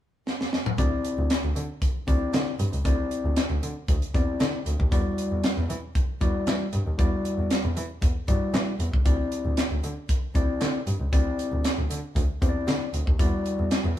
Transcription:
0.27 snare
0.41 snare
0.53 snare
0.66 mid tom
0.78 double bass D2, tine electric piano C4 E4 G4 D5, kick, closed hi-hat
1.05 closed hi-hat
1.18 double bass D2
1.30 snare, clap, closed hi-hat
1.44 double bass D2
1.56 double bass D3, closed hi-hat
1.82 kick, closed hi-hat
2.07 double bass D2, tine electric piano C4 E4 G4 D5, kick, closed hi-hat
2.33 double bass D3, snare, clap, closed hi-hat
2.59 double bass G2, closed hi-hat
2.73 double bass C#2, closed hi-hat
2.85 double bass D2, tine electric piano C4 E4 G4 D5, kick, closed hi-hat
3.11 closed hi-hat
3.25 double bass D2
3.36 snare, clap, closed hi-hat
3.50 double bass D2
3.63 double bass D3, closed hi-hat
3.88 double bass D2, kick, closed hi-hat
4.02 closed hi-hat
4.14 double bass E2, tine electric piano C4 E4 G4 D5, kick, closed hi-hat
4.40 double bass D3, snare, clap, closed hi-hat
4.66 double bass D2, closed hi-hat
4.80 double bass D#2, kick
4.91 double bass E2, tine electric piano G3 E4 F#4 D5, kick, closed hi-hat
5.18 closed hi-hat
5.32 double bass E2
5.44 snare, clap, closed hi-hat
5.58 double bass E2
5.69 double bass E3, closed hi-hat
5.95 kick, closed hi-hat
6.21 double bass E2, tine electric piano G3 E4 F#4 D5, kick, closed hi-hat
6.47 double bass E3, snare, clap, closed hi-hat
6.73 double bass G2, closed hi-hat
6.87 double bass D#2
6.98 double bass E2, tine electric piano G3 E4 F#4 D5, kick, closed hi-hat
7.25 closed hi-hat
7.38 double bass E2
7.50 snare, clap, closed hi-hat
7.64 double bass E2
7.76 double bass E3, closed hi-hat
8.02 double bass E2, kick, closed hi-hat
8.28 double bass G2, tine electric piano G3 E4 F#4 D5, kick, closed hi-hat
8.54 double bass E3, snare, clap, closed hi-hat
8.80 double bass E2, closed hi-hat
8.93 double bass C#2, kick
9.05 double bass D2, tine electric piano C4 E4 G4 D5, kick, closed hi-hat
9.32 closed hi-hat
9.45 double bass D2
9.57 snare, clap, closed hi-hat
9.71 double bass D2
9.83 double bass D3, closed hi-hat
10.09 kick, closed hi-hat
10.35 double bass D2, tine electric piano C4 E4 G4 D5, kick, closed hi-hat
10.61 double bass D3, snare, clap, closed hi-hat
10.87 double bass G2, closed hi-hat
11.00 double bass C#2
11.12 double bass D2, tine electric piano C4 E4 G4 D5, kick, closed hi-hat
11.39 closed hi-hat
11.52 double bass D2
11.64 snare, clap, closed hi-hat
11.78 double bass D2
11.90 double bass D3, closed hi-hat
12.16 double bass D2, kick, closed hi-hat
12.42 double bass E2, tine electric piano C4 E4 G4 C5, kick, closed hi-hat
12.49 tine electric piano D5
12.67 double bass D3, snare, clap, closed hi-hat
12.93 double bass D2, closed hi-hat
13.07 double bass D#2, kick
13.19 double bass E2, tine electric piano G3 E4 F#4 D5, kick, closed hi-hat
13.46 closed hi-hat
13.59 double bass E2
13.71 snare, clap, closed hi-hat
13.85 double bass E2

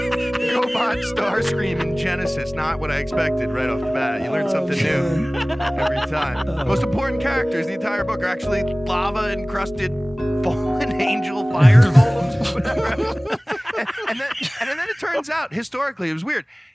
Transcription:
Already playing: upright bass B1, vibraphone B3 D#4 B4 C#5, felt piano B4
0.03 vibraphone B3 D#4 B4 C#5
0.42 felt piano A#4
0.48 felt piano B4
0.93 upright bass A#1
1.36 upright bass F#1, vibraphone A#3 F#4 G#4 D#5, felt piano A#4
2.25 felt piano C#5
2.70 upright bass F#1
3.11 upright bass G#1, vibraphone C4 F#4 G#4 D#5, felt piano D#5
3.57 vibraphone C4 F#4 G#4 D#5
3.82 felt piano D#5
3.95 felt piano E5
4.01 felt piano F5
4.46 felt piano D#5
4.90 upright bass C#2, vibraphone C#4 F4 C5 D#5
5.59 felt piano F5
5.77 felt piano D#5
6.23 upright bass C2
6.66 upright bass B1, vibraphone B3 D#4 B4 C#5, felt piano B4
7.09 vibraphone B3 D#4 A#4 C#5
7.18 vibraphone D#5
7.36 felt piano A#4
7.98 upright bass A#1, felt piano C#5
8.42 upright bass F#1, vibraphone A#3 F#4 G#4 D#5, felt piano D#5
9.76 upright bass F#1
10.18 upright bass G#1, vibraphone C4 F#4 G#4 D#5
10.63 vibraphone C4 F#4 G#4 F#5
11.01 felt piano F5
11.07 felt piano F#5
11.51 felt piano D#5
11.94 upright bass C#2, vibraphone D#4 F4 C5, felt piano F5
12.03 vibraphone C#5
12.65 felt piano D#5

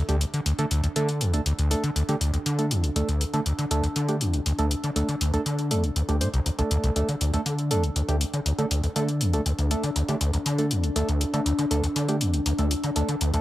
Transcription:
Already playing: ambient pad D4
0.09 acid bass D2, synth stab A3 D4 G4, closed hi-hat
0.21 acid bass C2, closed hi-hat
0.34 acid bass D3, closed hi-hat
0.46 acid bass D2, closed hi-hat
0.59 acid bass D3, synth stab A3 D4 A4, closed hi-hat
0.71 acid bass D2, closed hi-hat
0.84 acid bass D2, closed hi-hat
0.96 acid bass D3, synth stab A3 D4 A4, closed hi-hat
1.09 closed hi-hat
1.21 acid bass E2, closed hi-hat
1.34 acid bass C2, synth stab A3 D4 A4, closed hi-hat
1.46 acid bass D2, closed hi-hat
1.59 acid bass D2, closed hi-hat
1.71 acid bass C2, synth stab A3 D4 A4, closed hi-hat
1.84 acid bass D3, closed hi-hat
1.96 acid bass D2, closed hi-hat
2.09 acid bass D3, synth stab A3 D4 G4, closed hi-hat
2.21 acid bass D2, closed hi-hat
2.34 acid bass D2, closed hi-hat
2.46 acid bass D3, closed hi-hat
2.59 synth stab A3 D4 A4, closed hi-hat
2.71 acid bass E2, closed hi-hat
2.84 acid bass C2, closed hi-hat
2.96 acid bass D2, synth stab A3 D4 A4, closed hi-hat
3.09 acid bass D2, closed hi-hat
3.21 acid bass C2, closed hi-hat
3.34 acid bass D3, synth stab A3 D4 A4, closed hi-hat
3.46 acid bass D2, closed hi-hat
3.59 acid bass D3, closed hi-hat
3.71 acid bass D2, synth stab A3 D4 A4, closed hi-hat
3.84 acid bass D2, closed hi-hat
3.96 acid bass D3, closed hi-hat
4.09 synth stab A3 D4 G4, closed hi-hat
4.21 acid bass E2, closed hi-hat
4.34 acid bass C2, closed hi-hat
4.46 acid bass D2, closed hi-hat
4.59 acid bass D2, synth stab A3 D4 A4, closed hi-hat
4.71 acid bass C2, closed hi-hat
4.84 acid bass D3, closed hi-hat
4.96 acid bass D2, synth stab A3 D4 A4, closed hi-hat
5.09 acid bass D3, closed hi-hat
5.21 acid bass D2, closed hi-hat
5.34 acid bass D2, synth stab A3 D4 A4, closed hi-hat
5.46 acid bass D3, closed hi-hat
5.59 closed hi-hat
5.71 acid bass E2, synth stab A3 D4 A4, closed hi-hat
5.84 acid bass C2, closed hi-hat
5.96 acid bass D2, closed hi-hat
6.09 acid bass D2, synth stab A3 D4 G4, closed hi-hat
6.21 acid bass A2, synth stab A3 D4 C5, closed hi-hat
6.34 acid bass C2, closed hi-hat
6.46 acid bass D2, closed hi-hat
6.59 acid bass C2, synth stab A3 D4 A4, closed hi-hat
6.71 acid bass D2, closed hi-hat
6.84 acid bass C2, closed hi-hat
6.96 acid bass D2, synth stab A3 D4 A4, ambient pad D4, closed hi-hat
7.09 acid bass D3, closed hi-hat
7.21 acid bass D2, closed hi-hat
7.34 acid bass D2, synth stab A3 D4 A4, closed hi-hat
7.46 acid bass D3, closed hi-hat
7.59 closed hi-hat
7.71 acid bass E2, synth stab A3 D4 A4, closed hi-hat
7.84 acid bass C2, closed hi-hat
7.96 acid bass D2, closed hi-hat
8.09 acid bass D2, synth stab A3 D4 G4, closed hi-hat
8.21 acid bass C2, closed hi-hat
8.34 acid bass D3, closed hi-hat
8.46 acid bass D2, closed hi-hat
8.59 acid bass D3, synth stab A3 D4 A4, closed hi-hat
8.71 acid bass D2, closed hi-hat
8.84 acid bass D2, closed hi-hat
8.96 acid bass D3, synth stab A3 D4 A4, closed hi-hat
9.09 closed hi-hat
9.21 acid bass E2, closed hi-hat
9.33 acid bass C2, synth stab A3 D4 A4, closed hi-hat
9.46 acid bass D2, closed hi-hat
9.59 acid bass D2, closed hi-hat
9.71 acid bass C2, synth stab A3 D4 A4, closed hi-hat
9.84 acid bass D3, closed hi-hat
9.96 acid bass D2, closed hi-hat
10.09 acid bass D3, synth stab A3 D4 G4, closed hi-hat
10.21 acid bass D2, closed hi-hat
10.34 acid bass D2, closed hi-hat
10.46 acid bass D3, closed hi-hat
10.58 synth stab A3 D4 A4, closed hi-hat
10.71 acid bass E2, closed hi-hat
10.83 acid bass C2, closed hi-hat
10.96 acid bass D2, synth stab A3 D4 A4, closed hi-hat
11.08 acid bass D2, closed hi-hat
11.21 acid bass C2, closed hi-hat
11.33 acid bass D3, synth stab A3 D4 A4, closed hi-hat
11.46 acid bass D2, closed hi-hat
11.58 acid bass D3, closed hi-hat
11.71 acid bass D2, synth stab A3 D4 A4, closed hi-hat
11.83 acid bass D2, closed hi-hat
11.96 acid bass D3, closed hi-hat
12.09 synth stab A3 D4 G4, closed hi-hat
12.21 acid bass E2, closed hi-hat
12.34 acid bass C2, closed hi-hat
12.46 acid bass D2, closed hi-hat
12.58 acid bass D2, synth stab A3 D4 A4, closed hi-hat
12.71 acid bass C2, closed hi-hat
12.84 acid bass D3, closed hi-hat
12.96 acid bass D2, synth stab A3 D4 A4, closed hi-hat
13.09 acid bass D3, closed hi-hat
13.21 acid bass D2, closed hi-hat
13.34 acid bass D2, synth stab A3 D4 A4, closed hi-hat

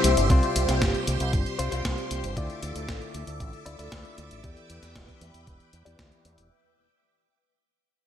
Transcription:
Already playing: clean electric guitar C3 G3 C4 E4 C5, string machine G4 C5 E5 C6
0.04 fingered electric bass C2, closed hi-hat
0.17 fingered electric bass G1, closed hi-hat
0.29 fingered electric bass C2, clean electric guitar C3 G3 C4 F4 C5, string machine C6, kick, closed hi-hat
0.43 closed hi-hat
0.56 fingered electric bass C2, closed hi-hat
0.69 fingered electric bass C2, snare, closed hi-hat
0.82 fingered electric bass G1, kick, snare, closed hi-hat
0.95 closed hi-hat
1.07 fingered electric bass C2, closed hi-hat
1.20 fingered electric bass C2, closed hi-hat
1.33 fingered electric bass G1, kick, closed hi-hat
1.46 closed hi-hat
1.59 fingered electric bass C2, clean electric guitar C3 G3 C4 F4 C5, closed hi-hat
1.71 fingered electric bass C2, clean electric guitar C3 G3 C4 F4 C5, closed hi-hat
1.85 fingered electric bass C2, kick, snare, closed hi-hat
1.98 closed hi-hat
2.11 fingered electric bass C2, closed hi-hat
2.24 fingered electric bass G1, closed hi-hat
2.36 fingered electric bass D2, clean electric guitar D3 A3 E4 F4 D5, string machine A4 E5 D6, kick, closed hi-hat
2.50 closed hi-hat
2.63 fingered electric bass D2, closed hi-hat
2.76 fingered electric bass D2, closed hi-hat
2.89 fingered electric bass A1, kick, snare, closed hi-hat
3.02 closed hi-hat
3.14 fingered electric bass D2, closed hi-hat
3.27 fingered electric bass D2, closed hi-hat
3.40 fingered electric bass A1, kick, closed hi-hat
3.53 closed hi-hat
3.66 fingered electric bass D2, clean electric guitar D3 A3 E4 F4 D5, closed hi-hat
3.79 fingered electric bass D2, clean electric guitar D3 A3 E4 F4 D5, closed hi-hat
3.92 fingered electric bass D2, kick, snare, closed hi-hat
4.05 closed hi-hat
4.18 fingered electric bass D2, closed hi-hat
4.31 fingered electric bass A1, closed hi-hat
4.43 fingered electric bass E2, clean electric guitar E3 B3 E4 G4 D5, string machine B4 G5, kick, closed hi-hat
4.57 closed hi-hat
4.70 fingered electric bass E2, closed hi-hat
4.83 fingered electric bass E2, snare, closed hi-hat
4.96 fingered electric bass E1, kick, snare, closed hi-hat
5.08 kick, closed hi-hat
5.21 fingered electric bass E2, closed hi-hat
5.34 fingered electric bass E2, closed hi-hat
5.47 fingered electric bass E1, kick, closed hi-hat
5.60 closed hi-hat
5.73 fingered electric bass E2, closed hi-hat
5.85 fingered electric bass E2, clean electric guitar E3 B3 E4 G4 D5, closed hi-hat
5.99 fingered electric bass D2, kick, snare, closed hi-hat
6.12 closed hi-hat
6.25 fingered electric bass E2, closed hi-hat
6.38 fingered electric bass E1, closed hi-hat

